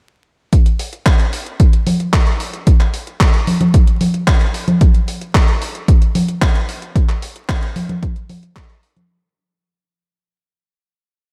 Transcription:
0.53 kick, closed hi-hat
0.66 closed hi-hat
0.79 open hi-hat
0.93 closed hi-hat
1.06 kick, clap, closed hi-hat
1.20 closed hi-hat
1.33 open hi-hat
1.46 closed hi-hat
1.60 kick, closed hi-hat
1.73 closed hi-hat
1.86 open hi-hat, high conga
2.00 closed hi-hat
2.13 kick, clap, closed hi-hat
2.27 closed hi-hat
2.40 open hi-hat
2.54 closed hi-hat
2.67 kick, closed hi-hat
2.80 clap, closed hi-hat
2.94 open hi-hat
3.07 closed hi-hat
3.20 kick, clap, closed hi-hat
3.34 closed hi-hat
3.47 open hi-hat, high conga
3.61 closed hi-hat, high conga
3.74 kick, closed hi-hat
3.87 closed hi-hat
4.01 open hi-hat, high conga
4.14 closed hi-hat
4.27 kick, clap, closed hi-hat
4.41 closed hi-hat
4.54 open hi-hat
4.68 closed hi-hat, high conga
4.81 kick, closed hi-hat
4.95 closed hi-hat
5.08 open hi-hat
5.21 closed hi-hat
5.35 kick, clap, closed hi-hat
5.48 closed hi-hat
5.62 open hi-hat
5.75 closed hi-hat
5.88 kick, closed hi-hat
6.02 closed hi-hat
6.15 open hi-hat, high conga
6.29 closed hi-hat
6.42 kick, clap, closed hi-hat
6.55 closed hi-hat
6.69 open hi-hat
6.82 closed hi-hat
6.96 kick, closed hi-hat
7.09 clap, closed hi-hat
7.22 open hi-hat
7.36 closed hi-hat
7.49 kick, clap, closed hi-hat
7.62 closed hi-hat
7.76 open hi-hat, high conga
7.89 closed hi-hat, high conga
8.03 kick, closed hi-hat
8.16 closed hi-hat
8.29 open hi-hat, high conga
8.43 closed hi-hat
8.56 kick, clap, closed hi-hat
8.70 closed hi-hat
8.83 open hi-hat
8.96 closed hi-hat, high conga

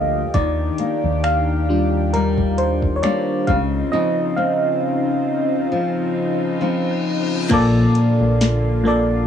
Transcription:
Already playing: D2 F3 G3 A#3 F4 G4 A4 D#5 F5
0.34 D#2 D#3 D4 D5, kick, closed hi-hat
0.78 A#3, closed hi-hat
1.04 D#2
1.24 F5, finger snap, closed hi-hat
1.69 G3 D4 F4
2.13 G3 A#4, closed hi-hat
2.38 kick
2.58 C5, closed hi-hat
2.82 kick
2.96 C#5
3.03 G3 A#3 D4 D5, finger snap, closed hi-hat
3.47 C#2 C#3 C4 D#4 F4 F5, kick, closed hi-hat
3.92 C#3 F3 C4 D#4 D#5
4.36 C4 F5
5.71 F3, reverse cymbal
6.61 F3 C4 D#4
7.50 A#1 A#2 D3 A#3 F4 A4, kick, closed hi-hat, crash
7.54 D5
7.95 closed hi-hat
8.20 A#1
8.41 snare, closed hi-hat
8.84 A#2 A#3 A4 D5

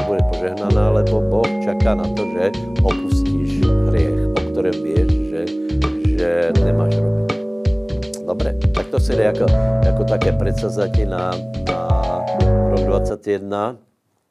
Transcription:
Already playing: G#3 F#4 A#4 C#5 D#5 F#5 G#5 A#5
0.19 kick
0.33 closed hi-hat
0.57 closed hi-hat
0.64 G#3
0.68 G#1 F#4 A#4, kick, closed hi-hat
0.76 C5
0.83 C#5
1.07 closed hi-hat
1.44 G#3, cross-stick, closed hi-hat
1.80 G#3, kick, closed hi-hat
2.04 A#1, closed hi-hat
2.17 A#3, closed hi-hat
2.54 A#1, closed hi-hat
2.76 kick, closed hi-hat
2.89 C#4, cross-stick, closed hi-hat
3.12 kick
3.26 G1, closed hi-hat
3.50 closed hi-hat
3.57 G#3
3.61 G#1 D#4 F#4 A#4, kick, closed hi-hat
3.69 C#5
3.97 kick, closed hi-hat
4.36 D#2, cross-stick, closed hi-hat
4.73 closed hi-hat
4.96 kick, closed hi-hat
5.09 kick, closed hi-hat
5.47 closed hi-hat
5.69 C#2, closed hi-hat
5.82 cross-stick, closed hi-hat
6.05 kick
6.18 closed hi-hat
6.42 closed hi-hat
6.50 A3 G4
6.55 A1 B4, kick, closed hi-hat
6.62 D5
6.92 closed hi-hat
7.29 cross-stick, closed hi-hat
7.65 kick, closed hi-hat
7.89 B1, closed hi-hat
8.03 closed hi-hat
8.39 B1, closed hi-hat
8.61 kick, closed hi-hat
8.74 cross-stick, closed hi-hat
8.97 kick
9.08 A3 G4, closed hi-hat
9.12 A#1 B4 C#5
9.35 closed hi-hat
9.41 B2
9.46 B1 A3 C#5, kick, closed hi-hat
9.53 E5
9.83 kick, closed hi-hat
10.08 closed hi-hat
10.21 F#1, cross-stick, closed hi-hat
10.58 closed hi-hat
10.81 closed hi-hat
10.94 kick, closed hi-hat
11.19 cross-stick
11.32 closed hi-hat
11.54 E1, closed hi-hat
11.67 C#5 F#5, cross-stick, closed hi-hat
11.90 E5 A5, kick
12.03 D#5 G#5, closed hi-hat
12.27 C#5 F#5, closed hi-hat
12.34 G#3
12.38 G#1 F#4 A#4, kick, closed hi-hat
12.46 C#5
12.77 closed hi-hat

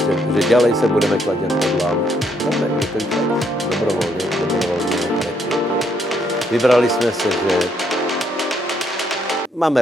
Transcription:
Already playing: D#3 A3 C4 F4 C5 G5 A5, riser
0.00 C4 D#4 G4 A4
0.11 F2, cross-stick
0.18 cross-stick
0.21 cross-stick
0.30 F1 C4 D#4 G4 A4
0.41 A1, snare, closed hi-hat
0.60 closed hi-hat
0.71 C4 D#4 G4 A4
0.90 C4 D#4 G4 A4
1.01 snare, closed hi-hat
1.20 closed hi-hat
1.50 F1 C4 D#4 G4 C5, closed hi-hat
1.61 snare, closed hi-hat
1.80 A1, closed hi-hat
1.92 C4 D#4 G4 A4
2.10 closed hi-hat
2.21 G1 D3 G3 A#3 G4, kick, snare, closed hi-hat
2.40 A#3 D4 F4 A4, closed hi-hat
2.52 snare
2.70 C2 A#3 D4 F4 A4
2.81 D5, kick, snare, closed hi-hat
3.00 closed hi-hat
3.11 C2 A#3 D4 F4 A4, snare
3.30 A#3 D4 F4 A#4
3.41 A#3 D4 F4, kick, snare, closed hi-hat
3.60 closed hi-hat
3.72 snare
3.90 closed hi-hat
4.01 kick, snare, closed hi-hat
4.20 G1, closed hi-hat
4.32 snare
4.37 A#4
4.50 A#3 D4 F4 A4, closed hi-hat
4.61 F1, kick, snare, closed hi-hat
4.80 A#3 D4 F4 A4, closed hi-hat
4.81 closed hi-hat
4.87 G2, closed hi-hat
4.91 snare, closed hi-hat
4.98 closed hi-hat
5.01 closed hi-hat
5.10 G1 A#3 D4 F4 A4
5.21 kick, snare, closed hi-hat
5.40 closed hi-hat
5.51 A#3 D4 F4 A4, snare
5.70 A#3 D4 F4 A4
5.81 A#1, kick, snare, closed hi-hat
6.00 G1, closed hi-hat
6.11 snare
6.30 closed hi-hat
6.41 G2, kick, snare, closed hi-hat
6.60 closed hi-hat
6.71 A#3 D4 F4 A#4, snare
6.90 A#3 D4 F4 A4, closed hi-hat
7.01 F1 D#3 A3 C4 F4, kick, snare, closed hi-hat
7.20 C4 D#4 G4 A4, snare, closed hi-hat
7.31 snare
7.50 A1 C4 D#4 G4 A4, snare
7.61 kick, snare, closed hi-hat
7.79 snare, closed hi-hat
7.88 C4 D#4 G4 A4 C5, snare
8.09 C4 D#4 G4 C5, snare
8.21 C4 D#4 G4 D5, kick, snare, closed hi-hat
8.39 snare, closed hi-hat
8.51 snare
8.69 snare, closed hi-hat
8.81 kick, snare, closed hi-hat
8.84 snare
8.87 snare
8.90 snare
8.96 snare
8.99 F1, snare, closed hi-hat
9.11 snare
9.30 C4 D#4 G4 A4, snare, closed hi-hat

